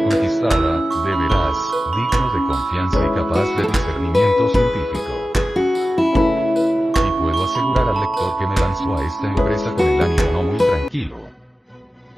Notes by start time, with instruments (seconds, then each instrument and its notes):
Already playing: upright piano C#3 A3 C#4 E4 B4, ukulele E4 A4 B4, steel-string acoustic guitar E4
0.11 ukulele B4, clap, tambourine
0.34 ukulele E4
0.50 ukulele B4, glockenspiel E6, kick, clap
0.73 ukulele C#4
0.91 ukulele E4, glockenspiel C#6, tambourine
1.12 ukulele C#4, glockenspiel B5
1.30 ukulele A4, glockenspiel C#6, kick
1.53 ukulele E4
1.70 ukulele B4, glockenspiel C#6, tambourine
1.93 ukulele E4, glockenspiel B5
2.09 ukulele B4, glockenspiel C#6, kick, clap
2.34 ukulele C#4
2.50 ukulele E4, glockenspiel E6, tambourine
2.75 ukulele C#4
2.92 upright piano G#3 C#4 D#4 B4, ukulele G#4, kick
3.02 upright piano E4
3.16 ukulele E4
3.34 steel-string acoustic guitar F#4, ukulele B4, tambourine
3.56 ukulele E4, steel-string acoustic guitar G#4
3.63 steel-string acoustic guitar A4
3.68 steel-string acoustic guitar G#4
3.74 ukulele B4, kick, clap
3.96 ukulele C#4
4.15 ukulele E4, steel-string acoustic guitar B4, tambourine
4.36 ukulele C#4
4.54 ukulele G#4, steel-string acoustic guitar B4, kick
4.76 ukulele E4
4.95 steel-string acoustic guitar G#4, ukulele B4, tambourine
5.17 ukulele E4
5.35 steel-string acoustic guitar G#4, ukulele B4, kick, clap
5.56 ukulele C#4, steel-string acoustic guitar F#4
5.75 ukulele E4, tambourine
5.97 ukulele C#4, steel-string acoustic guitar E4
6.13 upright piano C#3 A3 C#4 E4 B4, steel-string acoustic guitar E4, ukulele A4, kick
6.37 ukulele E4
6.55 ukulele B4, tambourine
6.78 ukulele E4
6.94 ukulele B4, glockenspiel C#6, kick, clap
7.17 ukulele C#4
7.34 ukulele E4, glockenspiel C#6, tambourine
7.55 ukulele C#4, glockenspiel B5
7.75 ukulele A4, kick
7.96 ukulele E4, glockenspiel A5
8.14 ukulele B4, glockenspiel A5, tambourine
8.39 ukulele E4
8.57 ukulele B4, kick, clap
8.79 ukulele C#4
8.97 ukulele E4, tambourine
9.19 ukulele C#4
9.35 upright piano G#3 C#4 E4, ukulele G#4, kick
9.39 upright piano B4
9.58 ukulele E4
9.77 steel-string acoustic guitar F#4, ukulele B4, tambourine
10.01 ukulele E4, steel-string acoustic guitar G#4
10.18 ukulele B4, kick, clap
10.41 ukulele C#4
10.59 ukulele E4, steel-string acoustic guitar B4, tambourine
10.80 ukulele C#4